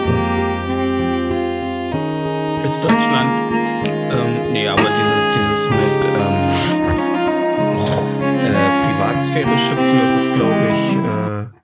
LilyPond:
<<
  \new Staff \with { instrumentName = "Violin" } { \time 3/4 \key ees \mixolydian \tempo 4 = 96 g'2 f'4 | ees'2 f'4~ | f'2~ f'8 r8 | ees'2.~ |
ees'4 f'2 | g'2 e'4 | }
  \new Staff \with { instrumentName = "Steel-string acoustic guitar" } { \time 3/4 \key ees \mixolydian << { <aes c' g'>8 g'8 c'4 g'8 c'8 | <des' aes'>8 aes'8 aes'4 aes'8 f'16 aes'16 | <des' aes'>8 aes'8 aes'4 des'8 des'8 | <aes des' f'>8 f'8 des'4 f'8 des'8 |
<aes des' f'>8 f'8 des'2 | <bes e' g'>8 g'8 e'2 | } \\ { f,4. f4. | ees4. aes4. | ees4. aes4. | des4. f4. |
des4. f8 ees8 des8 | c4. e8 des8 r8 | } >> }
  \new Staff \with { instrumentName = "String section" } { \time 3/4 \key ees \mixolydian r2. | r2. | r2. | <f aes des' f'>2.~ |
<f aes des' f'>2. | <bes c' e' g'>2. | }
  \new Staff \with { instrumentName = "Cello" } { \time 3/4 \key ees \mixolydian bes4 c'4. r8 | r4. bes4 bes8 | aes4 r8 aes'4. | g'8. f'8. ees'8 des'16 f'16 ees'8~ |
ees'8 r8 des'16 c'16 des'4 r8 | bes8 c'4 aes8. g16 f8 | }
>>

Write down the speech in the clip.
Ja. Ist Deutschland. Ähm, nee, aber dieses, dieses mit ähm, äh, Privatsphäre schützen, das ist, glaube ich, äh,